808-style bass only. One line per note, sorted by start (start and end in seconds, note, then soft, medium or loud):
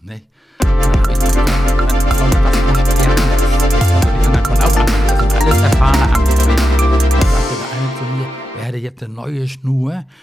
0.62 2.09 F1 medium
2.11 2.30 F1 loud
3.81 4.00 F2 loud
4.02 5.53 G1 loud
5.51 5.70 G2 loud
5.72 7.19 C2 loud
7.21 7.41 F1 loud